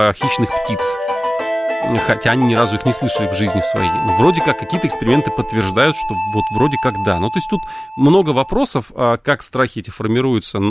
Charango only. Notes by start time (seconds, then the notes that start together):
0.21 G4 B4 D5 G5 B5
0.50 B4 D5 G5 B5
0.65 B4 D5 B5
0.79 G4 B4 D5 G5 B5
1.08 B4 D5 G5 B5
1.23 B4 D5 B5
1.39 E4 A4 C5 E5 A5
1.69 E4 A4 E5 A5
1.82 E4 A4 A5
1.97 E4 A4 C5 E5 A5
2.27 E4 A4 E5 A5
2.42 E4 A4 A5
2.55 A4 C5 F5
2.85 A4 C5 F5
3.01 C5 F5
3.15 A4 C5 F5
3.46 A4 C5 F5
3.61 C5 F5
3.76 E4 A4 C5 E5 A5
4.08 E4 A4 E5 A5
4.24 E4 A4 A5
4.40 E4 A4 C5 E5 A5
4.74 E4 A4 E5 A5
4.92 E4 A4 A5
5.07 E4 C5 E5
5.12 A4 A5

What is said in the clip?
хищных птиц. Хотя они ни разу их не слышали в жизни своей. Но вроде как какие-то эксперименты подтверждают, что вот вроде как да. Ну, то есть тут много вопросов, а, как страхи эти формируются,